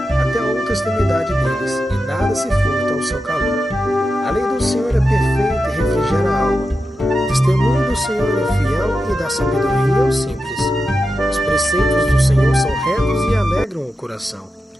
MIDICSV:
0, 0, Header, 1, 4, 480
1, 0, Start_track
1, 0, Key_signature, 1, "major"
1, 0, Tempo, 299401
1, 159, Time_signature, 4, 2, 24, 8
1, 21869, End_track
2, 0, Start_track
2, 0, Title_t, "Accordion"
2, 0, Program_c, 0, 21
2, 0, Note_on_c, 0, 76, 80
2, 157, Note_on_c, 0, 74, 95
2, 162, Note_off_c, 0, 76, 0
2, 829, Note_off_c, 0, 74, 0
2, 883, Note_on_c, 0, 74, 88
2, 1330, Note_off_c, 0, 74, 0
2, 1363, Note_on_c, 0, 76, 92
2, 2084, Note_on_c, 0, 74, 86
2, 2106, Note_off_c, 0, 76, 0
2, 2325, Note_on_c, 0, 72, 85
2, 2332, Note_off_c, 0, 74, 0
2, 2996, Note_off_c, 0, 72, 0
2, 3052, Note_on_c, 0, 71, 85
2, 3273, Note_off_c, 0, 71, 0
2, 3294, Note_on_c, 0, 72, 79
2, 3515, Note_off_c, 0, 72, 0
2, 3531, Note_on_c, 0, 79, 90
2, 3639, Note_off_c, 0, 79, 0
2, 3778, Note_on_c, 0, 76, 82
2, 3884, Note_off_c, 0, 76, 0
2, 4011, Note_on_c, 0, 74, 96
2, 4718, Note_off_c, 0, 74, 0
2, 4742, Note_on_c, 0, 74, 77
2, 4984, Note_off_c, 0, 74, 0
2, 4988, Note_on_c, 0, 71, 82
2, 5093, Note_off_c, 0, 71, 0
2, 5233, Note_on_c, 0, 74, 91
2, 5679, Note_off_c, 0, 74, 0
2, 5703, Note_on_c, 0, 74, 80
2, 5922, Note_off_c, 0, 74, 0
2, 5952, Note_on_c, 0, 67, 76
2, 7322, Note_off_c, 0, 67, 0
2, 8030, Note_on_c, 0, 80, 59
2, 8067, Note_off_c, 0, 80, 0
2, 8103, Note_on_c, 0, 81, 84
2, 8567, Note_off_c, 0, 81, 0
2, 8583, Note_on_c, 0, 79, 78
2, 8814, Note_off_c, 0, 79, 0
2, 8814, Note_on_c, 0, 76, 88
2, 9048, Note_on_c, 0, 74, 78
2, 9050, Note_off_c, 0, 76, 0
2, 9285, Note_on_c, 0, 71, 81
2, 9287, Note_off_c, 0, 74, 0
2, 9525, Note_off_c, 0, 71, 0
2, 9535, Note_on_c, 0, 69, 83
2, 9767, Note_on_c, 0, 67, 83
2, 9770, Note_off_c, 0, 69, 0
2, 9977, Note_off_c, 0, 67, 0
2, 10001, Note_on_c, 0, 67, 98
2, 10476, Note_off_c, 0, 67, 0
2, 11377, Note_on_c, 0, 81, 67
2, 11417, Note_off_c, 0, 81, 0
2, 11455, Note_on_c, 0, 82, 104
2, 11690, Note_off_c, 0, 82, 0
2, 11699, Note_on_c, 0, 86, 93
2, 11932, Note_off_c, 0, 86, 0
2, 11940, Note_on_c, 0, 84, 93
2, 12172, Note_off_c, 0, 84, 0
2, 12174, Note_on_c, 0, 82, 90
2, 12409, Note_off_c, 0, 82, 0
2, 12415, Note_on_c, 0, 74, 91
2, 12648, Note_on_c, 0, 82, 88
2, 12649, Note_off_c, 0, 74, 0
2, 12886, Note_off_c, 0, 82, 0
2, 12886, Note_on_c, 0, 77, 88
2, 13125, Note_off_c, 0, 77, 0
2, 13138, Note_on_c, 0, 74, 77
2, 13366, Note_on_c, 0, 70, 86
2, 13371, Note_off_c, 0, 74, 0
2, 13604, Note_off_c, 0, 70, 0
2, 13607, Note_on_c, 0, 77, 88
2, 13845, Note_off_c, 0, 77, 0
2, 13850, Note_on_c, 0, 74, 84
2, 14086, Note_off_c, 0, 74, 0
2, 14091, Note_on_c, 0, 70, 77
2, 14326, Note_on_c, 0, 65, 80
2, 14327, Note_off_c, 0, 70, 0
2, 14564, Note_off_c, 0, 65, 0
2, 14568, Note_on_c, 0, 72, 82
2, 14802, Note_on_c, 0, 70, 94
2, 14805, Note_off_c, 0, 72, 0
2, 15041, Note_off_c, 0, 70, 0
2, 15042, Note_on_c, 0, 65, 82
2, 15281, Note_off_c, 0, 65, 0
2, 15283, Note_on_c, 0, 67, 95
2, 16218, Note_off_c, 0, 67, 0
2, 16661, Note_on_c, 0, 81, 68
2, 16699, Note_off_c, 0, 81, 0
2, 16735, Note_on_c, 0, 82, 101
2, 17183, Note_off_c, 0, 82, 0
2, 17207, Note_on_c, 0, 82, 93
2, 17433, Note_on_c, 0, 79, 96
2, 17442, Note_off_c, 0, 82, 0
2, 17674, Note_off_c, 0, 79, 0
2, 17674, Note_on_c, 0, 77, 89
2, 17914, Note_off_c, 0, 77, 0
2, 17926, Note_on_c, 0, 74, 89
2, 18150, Note_off_c, 0, 74, 0
2, 18174, Note_on_c, 0, 74, 103
2, 19566, Note_off_c, 0, 74, 0
2, 19833, Note_on_c, 0, 74, 101
2, 20071, Note_off_c, 0, 74, 0
2, 20086, Note_on_c, 0, 79, 95
2, 20318, Note_off_c, 0, 79, 0
2, 20322, Note_on_c, 0, 82, 93
2, 20555, Note_off_c, 0, 82, 0
2, 20569, Note_on_c, 0, 84, 103
2, 20799, Note_off_c, 0, 84, 0
2, 20805, Note_on_c, 0, 86, 92
2, 20977, Note_on_c, 0, 85, 69
2, 21013, Note_off_c, 0, 85, 0
2, 21025, Note_off_c, 0, 86, 0
2, 21049, Note_on_c, 0, 86, 99
2, 21869, Note_off_c, 0, 86, 0
2, 21869, End_track
3, 0, Start_track
3, 0, Title_t, "Upright piano"
3, 0, Program_c, 1, 0
3, 387, Note_on_c, 1, 60, 58
3, 397, Note_on_c, 1, 64, 52
3, 397, Note_on_c, 1, 67, 65
3, 477, Note_off_c, 1, 60, 0
3, 482, Note_off_c, 1, 64, 0
3, 482, Note_off_c, 1, 67, 0
3, 624, Note_on_c, 1, 60, 65
3, 630, Note_on_c, 1, 64, 61
3, 639, Note_on_c, 1, 66, 73
3, 968, Note_off_c, 1, 60, 0
3, 972, Note_off_c, 1, 64, 0
3, 976, Note_off_c, 1, 66, 0
3, 1579, Note_on_c, 1, 60, 72
3, 1581, Note_on_c, 1, 64, 65
3, 1591, Note_on_c, 1, 67, 81
3, 1843, Note_off_c, 1, 60, 0
3, 1844, Note_off_c, 1, 64, 0
3, 1849, Note_off_c, 1, 67, 0
3, 2308, Note_on_c, 1, 60, 62
3, 2311, Note_on_c, 1, 64, 55
3, 2316, Note_on_c, 1, 67, 70
3, 2401, Note_off_c, 1, 60, 0
3, 2402, Note_off_c, 1, 64, 0
3, 2404, Note_off_c, 1, 67, 0
3, 2551, Note_on_c, 1, 60, 66
3, 2560, Note_on_c, 1, 64, 60
3, 2563, Note_on_c, 1, 67, 72
3, 2895, Note_off_c, 1, 60, 0
3, 2900, Note_off_c, 1, 64, 0
3, 2901, Note_off_c, 1, 67, 0
3, 3517, Note_on_c, 1, 60, 74
3, 3525, Note_on_c, 1, 64, 66
3, 3534, Note_on_c, 1, 67, 79
3, 3775, Note_off_c, 1, 60, 0
3, 3779, Note_off_c, 1, 64, 0
3, 3783, Note_off_c, 1, 67, 0
3, 4234, Note_on_c, 1, 59, 58
3, 4242, Note_on_c, 1, 62, 55
3, 4249, Note_on_c, 1, 67, 65
3, 4326, Note_off_c, 1, 59, 0
3, 4330, Note_off_c, 1, 62, 0
3, 4334, Note_off_c, 1, 67, 0
3, 4475, Note_on_c, 1, 59, 66
3, 4486, Note_on_c, 1, 62, 61
3, 4492, Note_on_c, 1, 66, 73
3, 4820, Note_off_c, 1, 59, 0
3, 4825, Note_off_c, 1, 62, 0
3, 4828, Note_off_c, 1, 66, 0
3, 5445, Note_on_c, 1, 59, 75
3, 5453, Note_on_c, 1, 62, 65
3, 5457, Note_on_c, 1, 69, 82
3, 5701, Note_off_c, 1, 59, 0
3, 5705, Note_off_c, 1, 62, 0
3, 5707, Note_off_c, 1, 69, 0
3, 6172, Note_on_c, 1, 59, 61
3, 6176, Note_on_c, 1, 62, 55
3, 6182, Note_on_c, 1, 67, 67
3, 6257, Note_off_c, 1, 59, 0
3, 6260, Note_off_c, 1, 62, 0
3, 6262, Note_off_c, 1, 67, 0
3, 6409, Note_on_c, 1, 59, 65
3, 6415, Note_on_c, 1, 62, 57
3, 6427, Note_on_c, 1, 67, 71
3, 6749, Note_off_c, 1, 59, 0
3, 6752, Note_off_c, 1, 62, 0
3, 6758, Note_off_c, 1, 67, 0
3, 7364, Note_on_c, 1, 59, 87
3, 7375, Note_on_c, 1, 62, 76
3, 7383, Note_on_c, 1, 67, 86
3, 7623, Note_off_c, 1, 59, 0
3, 7629, Note_off_c, 1, 62, 0
3, 7633, Note_off_c, 1, 67, 0
3, 8323, Note_on_c, 1, 60, 70
3, 8329, Note_on_c, 1, 64, 62
3, 8333, Note_on_c, 1, 67, 79
3, 8667, Note_off_c, 1, 60, 0
3, 8670, Note_off_c, 1, 64, 0
3, 8672, Note_off_c, 1, 67, 0
3, 9273, Note_on_c, 1, 57, 77
3, 9282, Note_on_c, 1, 62, 67
3, 9289, Note_on_c, 1, 66, 88
3, 9622, Note_off_c, 1, 57, 0
3, 9627, Note_off_c, 1, 62, 0
3, 9630, Note_off_c, 1, 66, 0
3, 10240, Note_on_c, 1, 59, 71
3, 10249, Note_on_c, 1, 62, 68
3, 10254, Note_on_c, 1, 67, 79
3, 10586, Note_off_c, 1, 59, 0
3, 10590, Note_off_c, 1, 62, 0
3, 10593, Note_off_c, 1, 67, 0
3, 11203, Note_on_c, 1, 57, 90
3, 11209, Note_on_c, 1, 62, 86
3, 11213, Note_on_c, 1, 66, 103
3, 11547, Note_off_c, 1, 57, 0
3, 11550, Note_off_c, 1, 62, 0
3, 11552, Note_off_c, 1, 66, 0
3, 12164, Note_on_c, 1, 60, 73
3, 12175, Note_on_c, 1, 64, 66
3, 12180, Note_on_c, 1, 67, 78
3, 12508, Note_off_c, 1, 60, 0
3, 12513, Note_off_c, 1, 64, 0
3, 12516, Note_off_c, 1, 67, 0
3, 13128, Note_on_c, 1, 62, 81
3, 13138, Note_on_c, 1, 66, 71
3, 13144, Note_on_c, 1, 69, 84
3, 13469, Note_off_c, 1, 62, 0
3, 13474, Note_off_c, 1, 66, 0
3, 13477, Note_off_c, 1, 69, 0
3, 14075, Note_on_c, 1, 62, 67
3, 14080, Note_on_c, 1, 67, 65
3, 14090, Note_on_c, 1, 71, 79
3, 14422, Note_off_c, 1, 62, 0
3, 14424, Note_off_c, 1, 67, 0
3, 14429, Note_off_c, 1, 71, 0
3, 15043, Note_on_c, 1, 62, 78
3, 15056, Note_on_c, 1, 66, 69
3, 15058, Note_on_c, 1, 69, 85
3, 15385, Note_off_c, 1, 62, 0
3, 15391, Note_off_c, 1, 66, 0
3, 15392, Note_off_c, 1, 69, 0
3, 15997, Note_on_c, 1, 60, 80
3, 16004, Note_on_c, 1, 64, 81
3, 16006, Note_on_c, 1, 67, 94
3, 16341, Note_off_c, 1, 60, 0
3, 16344, Note_off_c, 1, 64, 0
3, 16346, Note_off_c, 1, 67, 0
3, 16955, Note_on_c, 1, 62, 76
3, 16963, Note_on_c, 1, 66, 69
3, 16975, Note_on_c, 1, 69, 89
3, 17299, Note_off_c, 1, 62, 0
3, 17303, Note_off_c, 1, 66, 0
3, 17309, Note_off_c, 1, 69, 0
3, 17924, Note_on_c, 1, 62, 72
3, 17928, Note_on_c, 1, 67, 67
3, 17934, Note_on_c, 1, 71, 83
3, 18263, Note_off_c, 1, 62, 0
3, 18265, Note_off_c, 1, 67, 0
3, 18267, Note_off_c, 1, 71, 0
3, 18879, Note_on_c, 1, 62, 96
3, 18886, Note_on_c, 1, 66, 86
3, 18892, Note_on_c, 1, 69, 98
3, 19219, Note_off_c, 1, 62, 0
3, 19222, Note_off_c, 1, 66, 0
3, 19225, Note_off_c, 1, 69, 0
3, 19829, Note_on_c, 1, 60, 75
3, 19834, Note_on_c, 1, 64, 65
3, 19840, Note_on_c, 1, 67, 82
3, 20172, Note_off_c, 1, 60, 0
3, 20175, Note_off_c, 1, 64, 0
3, 20178, Note_off_c, 1, 67, 0
3, 20782, Note_on_c, 1, 62, 83
3, 20785, Note_on_c, 1, 66, 73
3, 20792, Note_on_c, 1, 69, 86
3, 21128, Note_off_c, 1, 62, 0
3, 21129, Note_off_c, 1, 66, 0
3, 21133, Note_off_c, 1, 69, 0
3, 21744, Note_on_c, 1, 62, 92
3, 21746, Note_on_c, 1, 67, 77
3, 21757, Note_on_c, 1, 71, 102
3, 21869, Note_off_c, 1, 62, 0
3, 21869, Note_off_c, 1, 67, 0
3, 21869, Note_off_c, 1, 71, 0
3, 21869, End_track
4, 0, Start_track
4, 0, Title_t, "Upright bass"
4, 0, Program_c, 2, 32
4, 153, Note_on_c, 2, 36, 88
4, 347, Note_off_c, 2, 36, 0
4, 1117, Note_on_c, 2, 43, 81
4, 1504, Note_off_c, 2, 43, 0
4, 1588, Note_on_c, 2, 43, 81
4, 1786, Note_off_c, 2, 43, 0
4, 2073, Note_on_c, 2, 36, 88
4, 2270, Note_off_c, 2, 36, 0
4, 3044, Note_on_c, 2, 43, 81
4, 3430, Note_off_c, 2, 43, 0
4, 3532, Note_on_c, 2, 43, 79
4, 3723, Note_off_c, 2, 43, 0
4, 4010, Note_on_c, 2, 31, 89
4, 4202, Note_off_c, 2, 31, 0
4, 4974, Note_on_c, 2, 38, 78
4, 5358, Note_off_c, 2, 38, 0
4, 5454, Note_on_c, 2, 38, 82
4, 5646, Note_off_c, 2, 38, 0
4, 5937, Note_on_c, 2, 31, 93
4, 6128, Note_off_c, 2, 31, 0
4, 6893, Note_on_c, 2, 38, 77
4, 7279, Note_off_c, 2, 38, 0
4, 7372, Note_on_c, 2, 43, 78
4, 7566, Note_off_c, 2, 43, 0
4, 7856, Note_on_c, 2, 36, 93
4, 8626, Note_off_c, 2, 36, 0
4, 8816, Note_on_c, 2, 38, 89
4, 9202, Note_off_c, 2, 38, 0
4, 9297, Note_on_c, 2, 33, 93
4, 9682, Note_off_c, 2, 33, 0
4, 9780, Note_on_c, 2, 31, 97
4, 10548, Note_off_c, 2, 31, 0
4, 10743, Note_on_c, 2, 38, 87
4, 11126, Note_off_c, 2, 38, 0
4, 11218, Note_on_c, 2, 33, 99
4, 11603, Note_off_c, 2, 33, 0
4, 11695, Note_on_c, 2, 36, 104
4, 12464, Note_off_c, 2, 36, 0
4, 12662, Note_on_c, 2, 38, 92
4, 13044, Note_off_c, 2, 38, 0
4, 13132, Note_on_c, 2, 33, 96
4, 13519, Note_off_c, 2, 33, 0
4, 13615, Note_on_c, 2, 31, 97
4, 14383, Note_off_c, 2, 31, 0
4, 14579, Note_on_c, 2, 38, 90
4, 14962, Note_off_c, 2, 38, 0
4, 15059, Note_on_c, 2, 33, 96
4, 15441, Note_off_c, 2, 33, 0
4, 15539, Note_on_c, 2, 36, 99
4, 16304, Note_off_c, 2, 36, 0
4, 16498, Note_on_c, 2, 38, 89
4, 16879, Note_off_c, 2, 38, 0
4, 16972, Note_on_c, 2, 33, 98
4, 17355, Note_off_c, 2, 33, 0
4, 17447, Note_on_c, 2, 31, 104
4, 18215, Note_off_c, 2, 31, 0
4, 18412, Note_on_c, 2, 38, 90
4, 18794, Note_off_c, 2, 38, 0
4, 18891, Note_on_c, 2, 33, 103
4, 19273, Note_off_c, 2, 33, 0
4, 19363, Note_on_c, 2, 36, 102
4, 20131, Note_off_c, 2, 36, 0
4, 20324, Note_on_c, 2, 38, 87
4, 20707, Note_off_c, 2, 38, 0
4, 20802, Note_on_c, 2, 33, 105
4, 21186, Note_off_c, 2, 33, 0
4, 21282, Note_on_c, 2, 31, 98
4, 21869, Note_off_c, 2, 31, 0
4, 21869, End_track
0, 0, End_of_file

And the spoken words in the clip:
até a outra extremidade deles, e nada se furta ao seu calor. A lei do Senhor é perfeita e refrigera a alma. Testemunho do Senhor é fiel e dá sabedoria aos simples. Os preceitos do Senhor são retos e alegram o coração.